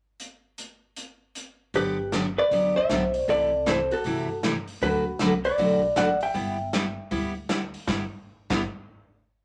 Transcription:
0.20 closed hi-hat
0.58 closed hi-hat
0.96 closed hi-hat
1.35 closed hi-hat
1.74 G1 D3 F#3 B3 D4 G4 B4, kick, open hi-hat
2.12 D3 F#3 B3 D4 G4, snare, closed hi-hat
2.38 B4 D5
2.51 A1 D3 F#3 B3 D4 G4, kick, open hi-hat
2.76 C5 E5
2.89 B1 D3 F#3 B3 D4 G4, snare, closed hi-hat
3.14 open hi-hat
3.19 D5
3.28 C2 C3 E3 A3 E4 G4 A4 D5, kick, open hi-hat
3.66 C3 E3 A3 E4 G4 A4 C5, snare, closed hi-hat
3.91 F#4 A4, open hi-hat
4.04 G2 C3 E3 A3 E4 G4, kick, open hi-hat
4.43 C3 E3 A3 E4 G4, snare, closed hi-hat
4.68 open hi-hat
4.82 D2 D3 F#3 A3 D4 F#4 B4, kick, open hi-hat
5.19 C2 D3 F#3 A3 D4 F#4 B4, snare, closed hi-hat
5.44 B4 D5, open hi-hat
5.58 B1 D3 F#3 A3 D4 F#4 B4, kick, open hi-hat
5.96 A1 D3 F#3 A3 D4 F#4 B4 D5 F#5, snare, closed hi-hat
6.21 E5 G5, open hi-hat
6.34 G1 G3 B3 E4 G4, kick, open hi-hat
6.73 G3 B3 E4 G4, snare, closed hi-hat
7.11 D2 G3 B3 E4 G4, kick, open hi-hat
7.49 G3 B3 E4 G4, snare, closed hi-hat
7.74 open hi-hat
7.87 G1 G3 B3 E4 G4, kick, snare
8.50 G1 G3 B3 E4 G4, kick, snare, crash

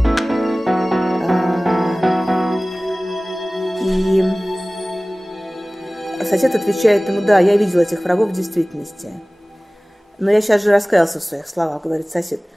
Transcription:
Already playing: A4 C#5 C#6
0.04 A3 B3 C#4 E4
0.17 finger snap
0.29 A3 B3 C#4 E4
0.66 F#3 B3 E4 F#4 E5 B5
0.91 F#3 B3 E4 F#4
1.28 F#3 B3 E4 F#4
1.66 F#3 B3 E4 A4
2.03 F#3 B3 E4 F#4
2.27 F#3 B3 E4 F#4
2.65 A5
4.63 E4 B4 G5

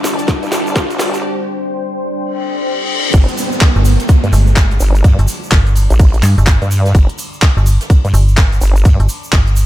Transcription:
Already playing: G1 G3 D4 G4 C5 D5 G5 A5, riser
0.04 snare, open hi-hat, shaker
0.19 closed hi-hat, shaker
0.28 kick, snare, closed hi-hat, shaker
0.43 G2, closed hi-hat, shaker
0.52 G1, snare, open hi-hat, shaker
0.67 shaker
0.76 kick, snare, closed hi-hat, shaker
0.90 closed hi-hat, shaker
0.99 G1, snare, open hi-hat, shaker
1.14 closed hi-hat, shaker
2.18 reverse cymbal
3.14 G1 G3 D4 D5 G5, kick, closed hi-hat, ride, crash, downlifter, shaker
3.28 closed hi-hat, shaker
3.37 open hi-hat, ride, shaker
3.52 shaker
3.61 kick, snare, clap, closed hi-hat, ride, shaker
3.76 G1, shaker
3.85 open hi-hat, ride, shaker
4.00 snare, closed hi-hat, shaker
4.09 kick, closed hi-hat, ride, shaker
4.24 G2, closed hi-hat, shaker
4.33 G1, open hi-hat, ride, shaker
4.47 shaker
4.56 kick, snare, clap, closed hi-hat, ride, shaker
4.71 closed hi-hat, shaker
4.80 G1, open hi-hat, ride, shaker
4.95 closed hi-hat, shaker
5.04 G2, kick, closed hi-hat, ride, shaker
5.19 G1, closed hi-hat, shaker
5.28 open hi-hat, ride, shaker
5.43 shaker
5.52 G1, kick, snare, clap, closed hi-hat, ride, shaker
5.67 closed hi-hat, shaker
5.75 open hi-hat, ride, shaker
5.90 A1, closed hi-hat, shaker
5.99 kick, closed hi-hat, open hi-hat, shaker
6.14 closed hi-hat, shaker
6.23 G2, clap, open hi-hat, ride, shaker
6.38 G1, closed hi-hat, shaker
6.46 kick, snare, clap, closed hi-hat, ride, shaker
6.62 G2, closed hi-hat, shaker
6.71 open hi-hat, ride, shaker
6.86 snare, closed hi-hat, shaker
6.95 G1 A5, kick, closed hi-hat, ride, shaker
7.09 closed hi-hat, shaker
7.18 open hi-hat, ride, shaker
7.33 shaker
7.42 kick, snare, clap, closed hi-hat, ride, shaker
7.57 G1, shaker
7.66 open hi-hat, ride, shaker
7.80 snare, closed hi-hat, shaker
7.90 kick, closed hi-hat, ride, shaker
8.05 G2, closed hi-hat, shaker
8.14 G1, open hi-hat, ride, shaker
8.28 shaker
8.37 kick, snare, clap, closed hi-hat, ride, shaker
8.52 closed hi-hat, shaker
8.61 G1, open hi-hat, ride, shaker
8.76 closed hi-hat, shaker
8.85 G2, kick, closed hi-hat, ride, shaker
9.00 G1, closed hi-hat, shaker
9.09 open hi-hat, ride, shaker
9.23 shaker
9.32 G1, kick, snare, clap, closed hi-hat, ride, shaker
9.47 closed hi-hat, shaker
9.56 open hi-hat, ride, shaker

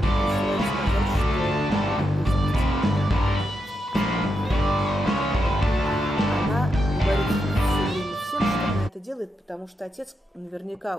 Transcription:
0.03 G1 G2 D3 G3 D5, kick, open hi-hat
0.31 C#5, open hi-hat
0.59 C#2 C#3 G#3 C#4 B4, snare, open hi-hat
0.86 G1 G2 D3 G3 A#4, kick, open hi-hat
1.15 D2 D3 A3 D4 A4, kick, open hi-hat
1.43 open hi-hat
1.70 G1 G2 D3 G3, snare, open hi-hat
1.98 G1 G2 D3, open hi-hat
2.26 G1 G2 D3 D5, kick, open hi-hat
2.54 F1 F2 C3 F3 B4, kick, open hi-hat
2.80 G1 G2 D3 B4, snare, open hi-hat
2.97 D5
3.10 G1 G2 D3 G3, kick, open hi-hat
3.16 A#4
3.34 B4
3.39 open hi-hat
3.67 open hi-hat
3.88 B4
3.94 A#1 A#2 F3 A#3, snare, open hi-hat
4.23 G1 G2 D3, open hi-hat
4.45 D5
4.50 G1 G2 D3 G3, kick, open hi-hat
4.79 open hi-hat
5.01 C#3 C#5
5.06 C#2 G#3 C#4, snare, open hi-hat
5.33 G1 G2 D3 G3, kick, open hi-hat
5.48 B4
5.61 D2 D3 A3 D4 A4, kick, open hi-hat
5.91 open hi-hat
6.16 G1 G2 D3 G3, snare, open hi-hat
6.44 G1 G2 D3, open hi-hat
6.73 G1 G2 D3 G5, kick, open hi-hat
6.99 F1 F2 C3 F3 F5, kick, open hi-hat
7.27 G1 G2 D3, snare, open hi-hat
7.55 G1 G2 D3 G3 D5, kick, open hi-hat
7.86 D5, open hi-hat
8.13 open hi-hat
8.40 A#1 A#2 F3 A#3, snare, open hi-hat
8.67 G1 G2 D3, open hi-hat

